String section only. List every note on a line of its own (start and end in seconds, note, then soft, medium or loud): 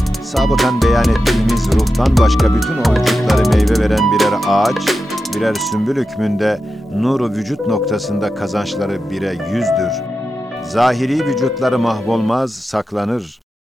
0.00 2.13 D3 medium
0.00 0.35 F#3 medium
0.00 0.35 A3 medium
0.00 0.35 F#4 medium
0.36 2.15 G3 medium
0.36 5.74 B3 medium
0.36 2.15 E4 medium
2.17 5.74 D3 medium
2.17 3.96 F#3 medium
2.17 3.96 F#4 medium
3.97 5.76 G3 medium
3.97 5.76 E4 medium
5.78 12.29 D3 medium
5.78 7.57 F#3 medium
5.78 7.57 A3 medium
5.78 7.57 F#4 medium
7.58 12.29 B2 medium
7.58 9.37 G3 medium
7.58 9.37 E4 medium
9.39 11.18 F#3 medium
9.39 11.17 F#4 medium
11.19 12.29 G3 medium
11.19 12.29 E4 medium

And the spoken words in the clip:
Sabıkan beyan ettiğimiz ruhtan başka bütün o vücutları meyve veren birer ağaç, birer sümbül hükmünde nuru vücut noktasında kazançları bire yüzdür. Zahiri vücutları mahvolmaz, saklanır.